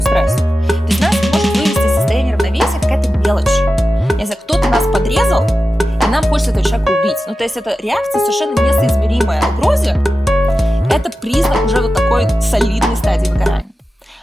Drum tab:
HH |x--------x--------x-----x-x-x-x--x--------x-----|x--------x--------x-----x-----x-----x-----x-----|x--------x--------x-----x-----x--x--------x-----|x--------x--------x-----x-----x-----x-----x-----|
CP |------------------------------------------------|------------------------x-----------------------|---------------------------------x--x-----------|------------------------x-----------------------|
SD |------------------r-----o--o--o--o--o--o--o--o--|------------------r-----------------------r-----|------------------r-----------------------r-----|------------------r-----------------------r-----|

HH |------------------------------------------------|x--------x--------x-----x-----x-----x-----x-----|x--------x--------x-----x-----x--x--------x-----|x--------x--------x-----x-----x-----x-----x-----|
CP |------------------------------------------------|------------------------x-----------------------|---------------------------------x--x-----------|------------------------x-----------------------|
SD |------------------------------------------------|------------------r-----------------------r-----|------------------r-----------------------r-----|------------------r-----------------------r-----|